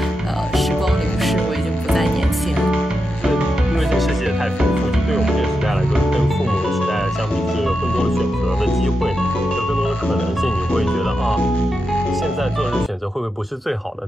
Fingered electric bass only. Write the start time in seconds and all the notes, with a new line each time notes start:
0.19 A1
0.53 D2
0.87 A1
1.55 E2
1.89 A1
2.23 D2
2.91 A1
3.24 D2
3.58 B1
4.25 F#2
4.60 C#2
4.94 D2
5.61 A1
5.95 D2
6.29 F#2
6.97 A1
7.31 E2
7.65 E1
8.32 B1
8.66 B1
9.00 F#1
9.68 A1
10.02 E2
10.36 E1
11.04 B1
11.38 B1
11.72 F#1
12.39 A1
12.73 B1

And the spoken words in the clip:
呃，时光流逝，我已经不再年轻。就是因为这个世界太丰富，就对我们这个时代来说，跟父母的时代相比，是有更多的选择的机会，有更多的可能性。你会觉得啊，现在做的这个选择会不会不是最好的？